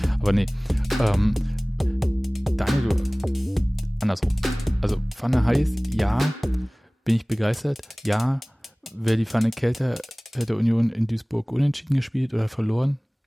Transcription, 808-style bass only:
\new Staff \with { instrumentName = "808-style bass" } { \clef bass \time 4/4 \key c \lydian \tempo 4 = 136 e,,4. e,,4 e,,8 e,,4 | c,8 c,4 c,4 c,8. c,8 g,16 | d,,4 r8 d,,4 d,,8 d,,8 r8 | b,,8 b,,4 b,,8 r8 b,,8 r4 |
r1 | r1 | }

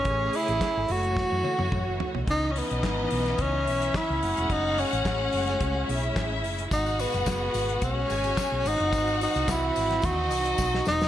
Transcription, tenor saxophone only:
\new Staff \with { instrumentName = "Tenor saxophone" } { \time 4/4 \key fis \dorian \tempo 4 = 108 cis'8 e'4 fis'2 r8 | dis'16. cis'32 b4. cis'4 e'4 | dis'8 cis'2. r8 | dis'8 b4. cis'4. dis'8~ |
dis'8 dis'8 e'4 fis'4. dis'8 | }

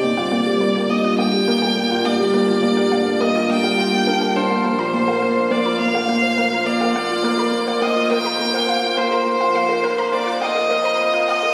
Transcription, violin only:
\new Staff \with { instrumentName = "Violin" } { \time 4/4 \key g \phrygian \tempo 4 = 104 d''4. ees''8 g''4. d''8~ | d''4. ees''8 g''4. c''8~ | c''4. d''8 f''4. d''8~ | d''4. ees''8 g''4. c''8~ |
c''4. d''8 ees''4. ees''8 | }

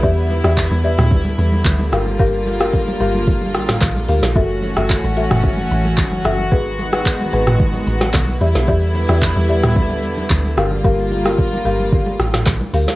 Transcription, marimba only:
\new Staff \with { instrumentName = "Marimba" } { \time 4/4 \key g \lydian \tempo 4 = 111 <g' d'' e''>16 r8 <g' d'' e''>16 r8 <g' d'' e''>16 r4. r16 <g' bes' f''>16 r16 | <g' bes' f''>16 r8 <g' bes' f''>16 r8 <g' bes' f''>16 r4. r16 <g' bes' f''>16 r16 | <fis' a' e''>16 r8 <fis' a' e''>16 r8 <fis' a' e''>16 r4. r16 <fis' a' e''>16 r16 | <gis' b' fis''>16 r8 <gis' b' fis''>16 r8 <gis' b' fis''>16 r4. r16 <g' d'' e''>16 r16 |
<g' d'' e''>16 r8 <g' d'' e''>16 r8 <g' d'' e''>16 r4. r16 <g' bes' f''>16 r16 | <g' bes' f''>16 r8 <g' bes' f''>16 r8 <g' bes' f''>16 r4. r16 <g' bes' f''>16 r16 | }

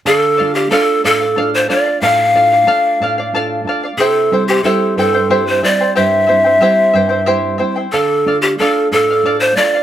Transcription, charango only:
\new Staff \with { instrumentName = "Charango" } { \time 6/8 \key d \minor \tempo 4. = 61 <a' d'' f''>8 <a' d'' f''>16 <d'' f''>16 <a' d'' f''>8 <a' d'' f''>16 <d'' f''>16 <a' d'' f''>8 <a' d'' f''>16 <d'' f''>16 | <a' d'' f''>8 <a' d'' f''>16 <d'' f''>16 <a' d'' f''>8 <a' d'' f''>16 <d'' f''>16 <a' d'' f''>8 <a' d'' f''>16 <d'' f''>16 | <e' g' c'' e'' g''>8 <e' c'' e'' g''>16 <e' c'' g''>16 <e' g' c'' e'' g''>8 <e' c'' e'' g''>16 <e' c'' g''>16 <e' g' c'' e'' g''>8 <e' c'' e'' g''>16 <e' c'' g''>16 | <e' g' c'' e'' g''>8 <e' c'' e'' g''>16 <e' c'' g''>16 <e' g' c'' e'' g''>8 <e' c'' e'' g''>16 <e' c'' g''>16 <e' g' c'' e'' g''>8 <e' c'' e'' g''>16 <e' c'' g''>16 |
<a' d'' f''>8 <a' d'' f''>16 <d'' f''>16 <a' d'' f''>8 <a' d'' f''>16 <d'' f''>16 <a' d'' f''>8 <a' d'' f''>16 <d'' f''>16 | }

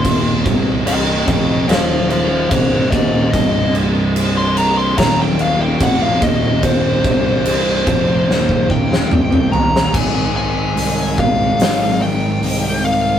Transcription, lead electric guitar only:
\new Staff \with { instrumentName = "Lead electric guitar" } { \time 4/4 \key c \minor \tempo 4 = 73 << { r4 ees''8 ees''8 c''8 c''8 c''8 c''8 | r1 | r2 r8 g''4 bes''8 | aes''8 aes''4 f''4 g''4 f''8 | } \\ { c'''8 r8 g''8 g''8 f''8 f''8 ees''8 ees''8 | ees''8 r8. c'''16 bes''16 c'''16 bes''16 g''16 f''16 g''16 fis''16 f''16 ees''8 | c''2. r4 | r1 | } >> }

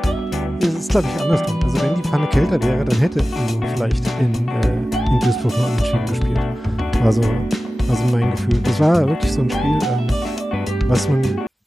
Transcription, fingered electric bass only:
\new Staff \with { instrumentName = "Fingered electric bass" } { \clef bass \time 4/4 \key b \minor \tempo 4 = 104 e,16 r16 d,8 r4 r16 e16 e4 e16 r16 | b,,16 r16 a,,8 r4 r16 b,16 b,4 b,16 r16 | b,,16 r16 a,,8 r4 r16 b,16 b,4 a,,16 r16 | g,,16 r16 fis,,8 r4 r16 g,16 g,4 g,16 r16 |
g,,16 r16 fis,,8 r4 r16 g,16 g,4 g,16 r16 | }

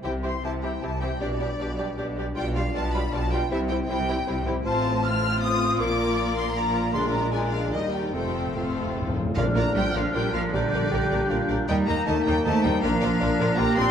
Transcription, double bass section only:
\new Staff \with { instrumentName = "Double bass section" } { \clef bass \time 3/4 \key c \major \tempo 4 = 156 c,4 c,4 c,4 | b,,4 b,,4 b,,4 | b,,4 b,,4 b,,4 | c,4 c,4 c,4 |
\key bes \major a,,2. | bes,,2.~ | bes,,2 ees,4 | f,,2~ f,,8 r8 |
bes,,8 bes,,8 bes,,8 bes,,8 bes,,8 bes,,8 | bes,,8 bes,,8 bes,,8 bes,,8 bes,,8 bes,,8 | ees,8 ees,8 ees,8 ees,8 ees,8 ees,8 | bes,,8 bes,,8 bes,,8 bes,,8 bes,,8 bes,,8 | }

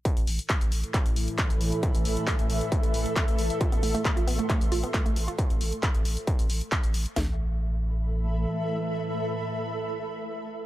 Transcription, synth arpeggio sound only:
\new Staff \with { instrumentName = "Synth arpeggio sound" } { \time 4/4 \key a \minor \tempo 4 = 135 r1 | r1 | f'16 b16 a16 a16 r16 f'16 b16 a16 a16 r16 f'16 b16 a16 a16 r16 f'16 | r1 |
a8 r2. r8 | r1 | }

